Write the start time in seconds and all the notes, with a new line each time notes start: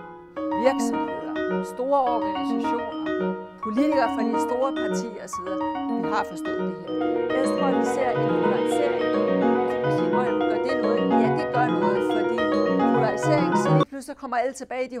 0.37 D#4 C#5
0.51 A#5
0.65 C#4 F#5
0.78 A#3 A#4
0.92 D#4 A#4
1.08 D#5
1.21 D#4
1.36 F#4 D#5
1.50 F#3 A#4
2.06 D#4 C#5
2.22 A#5
2.35 C#4 F#5
2.49 A#3 A#4
2.63 D#4 A#4
2.78 D#5
2.92 D#4
3.06 F#4 D#5
3.20 F#3 A#4
3.63 C#6
3.77 D#4 C#5
3.92 A#5
4.05 C#4 F#5
4.19 A#3 A#4
4.33 D#4 A#4
4.49 D#5
4.62 D#4
4.76 F#4 D#5
4.89 F#3 A#4
5.33 C#6
5.46 D#4 C#5
5.61 A#5
5.75 C#4 F#5
5.89 A#3 A#4
6.03 D#4 A#4
6.17 D#5
6.31 D#4
6.45 F#4 D#5
6.59 F#3 A#4
6.86 B2 A#3 D#4 A#4
7.01 F4 F5
7.16 A#4
7.30 D#4 D#5
7.44 G#3 A#4 C#5
7.58 F#3 C#4 D#5
7.72 A#3 F#4 G#4
7.86 B4 F#5
8.01 D#5
8.15 C#3 D#4 B4
8.29 F3 F4 G#4
8.43 G#3 B4 A#5
8.57 D#4
8.71 F4 F5
8.87 A#4
8.99 D#4 D#5
9.13 G#3 A#4 C#5
9.27 F#3 C#4 D#5
9.42 A#3 F#4 G#4
9.55 B4 F#5
9.70 D#5
9.84 C#3 D#4 B4
9.98 F3 F4 G#4
10.12 G#3 B4 A#5
10.26 D#4 A#4
10.40 F4 F5
10.55 A#4
10.69 D#4 D#5
10.82 G#3 A#4 C#5
10.97 F#3 C#4 D#5
11.11 A#3 F#4 G#4 G#5
11.24 C#3 B4 F#5
11.39 D#5
11.54 C#3 D#4 B4
11.68 F3 F4 G#4
11.82 G#3 F#4 B4 A#5
11.95 D#4 A#4
12.09 F4 F5
12.24 A#4
12.38 D#4 D#5
12.52 G#3 A#4 C#5
12.66 F#3 C#4 D#5
12.79 A#3 F#4 G#4 G#5
12.94 C#3 B4 F#5
13.08 D#5
13.23 C#3 D#4 B4
13.38 F3 F4 G#4
13.52 G#3 F#4 B4 A#5
13.65 B2 D#3 A#3 D#4 F#4 A#4 C#5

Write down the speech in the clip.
virksomheder, store organisationer, politikere fra de store partier osv., vi har forstået det her. Ellers tror jeg, at vi ser en polarisering, og så kan man sige, at gør det noget? Ja, det gør noget, fordi øh, polarisering, så lige pludselig kommer alle tilbage i de